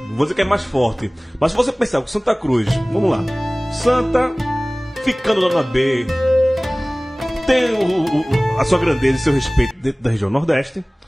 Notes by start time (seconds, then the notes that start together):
Already playing: C4 C5
0.42 E2
0.98 darbuka tek, frame drum
1.54 A1, darbuka tek, frame drum
2.67 A1 E5, frame drum, darbuka dum
2.71 E4
3.28 D4
3.80 E4, darbuka tek, frame drum
4.38 A1 D4 D5
4.95 C4 C5
5.04 C4
5.11 C4
5.18 C4
5.24 C4
5.32 C4
5.40 C4
5.50 C4 C5, darbuka tek, frame drum
5.58 D5
5.64 C5
6.07 E2 C4 C5
6.57 E4
6.62 D4 D5, darbuka tek, frame drum
7.19 A1 E4 E5, darbuka tek, frame drum
7.28 E4
7.36 E4
7.43 E4
7.51 E4
7.59 E4
7.66 E4
7.74 E4
7.81 E4
7.90 E4
8.05 G#4 G#5
8.31 A1 A4 A5, frame drum, darbuka dum
9.45 darbuka tek, frame drum